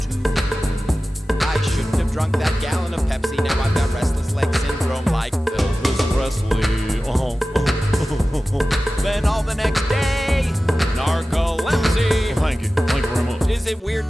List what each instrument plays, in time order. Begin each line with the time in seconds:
Already playing: log drum bass F1
0.11 mid tom, shaker
0.25 log drum bass F1, cross-stick, shaker
0.37 kick, clap, shaker
0.51 cross-stick, shaker
0.63 log drum bass F1, shaker
0.78 shaker
0.89 log drum bass G#1, kick, shaker
1.03 shaker
1.15 shaker
1.29 log drum bass G#1, cross-stick, shaker
1.41 kick, clap, shaker
1.55 cross-stick, mid tom, shaker
1.67 kick, open hi-hat, shaker
1.82 shaker
1.93 log drum bass D#2, kick, shaker
2.08 shaker
2.20 mid tom, shaker
2.34 log drum bass D#2, cross-stick, shaker
2.46 kick, clap, shaker
2.60 shaker
2.72 log drum bass D#2, shaker
2.87 shaker
2.98 log drum bass D2, kick, shaker
3.12 shaker
3.24 cross-stick, shaker
3.38 log drum bass D#2, cross-stick, shaker
3.50 log drum bass D2, kick, clap, shaker
3.64 mid tom, shaker
3.76 log drum bass D2, kick, cross-stick, open hi-hat, shaker
3.91 shaker
4.02 log drum bass D#2, kick, shaker
4.17 shaker
4.28 mid tom, shaker
4.43 log drum bass D#2, cross-stick, shaker
4.54 kick, clap, shaker
4.69 cross-stick, shaker
4.80 log drum bass D#2, shaker
4.95 shaker
5.07 log drum bass D#3, kick, shaker
5.21 shaker
5.33 log drum bass D#2, shaker
5.47 cross-stick, shaker
5.59 log drum bass D#2, kick, snare, shaker
5.73 shaker
5.85 log drum bass C2, snare, open hi-hat, shaker
5.99 log drum bass D#2, snare, shaker
6.11 log drum bass F1, kick, shaker
6.25 shaker
6.37 mid tom, shaker
6.51 log drum bass F1, cross-stick, shaker
6.63 kick, clap, shaker
6.78 shaker
6.89 log drum bass F1, shaker
7.04 shaker
7.15 log drum bass G#1, kick, shaker
7.30 shaker
7.41 cross-stick, shaker
7.56 log drum bass A#1, cross-stick, shaker
7.67 log drum bass G#1, kick, clap, shaker
7.82 mid tom, shaker
7.93 log drum bass G#1, kick, cross-stick, open hi-hat, shaker
8.08 shaker
8.20 log drum bass F1, kick, shaker
8.34 shaker
8.46 mid tom, shaker
8.60 log drum bass F1, cross-stick, shaker
8.72 kick, clap, shaker
8.87 cross-stick, shaker
8.98 log drum bass F1, shaker
9.13 shaker
9.24 log drum bass G#1, kick, shaker
9.38 shaker
9.50 shaker
9.64 log drum bass G#1, cross-stick, shaker
9.76 kick, clap, shaker
9.90 cross-stick, mid tom, shaker
10.02 kick, open hi-hat, shaker
10.17 shaker
10.28 log drum bass D#2, kick, shaker
10.43 shaker
10.54 mid tom, shaker
10.69 log drum bass D#2, cross-stick, shaker
10.81 kick, clap, shaker
10.95 shaker
11.07 log drum bass D#2, shaker
11.21 shaker
11.33 log drum bass D2, kick, shaker
11.47 shaker
11.59 cross-stick, shaker
11.73 log drum bass D#2, cross-stick, shaker
11.84 log drum bass D2, kick, clap, shaker
11.99 mid tom, shaker
12.11 log drum bass D2, kick, cross-stick, open hi-hat, shaker
12.25 shaker
12.37 log drum bass D#2, kick, shaker
12.51 shaker
12.63 mid tom, shaker
12.77 log drum bass D#2, cross-stick, shaker
12.89 kick, clap, shaker
13.04 cross-stick, shaker
13.15 log drum bass D#2, shaker
13.30 shaker
13.41 log drum bass D#2, kick, shaker
13.56 shaker
13.67 shaker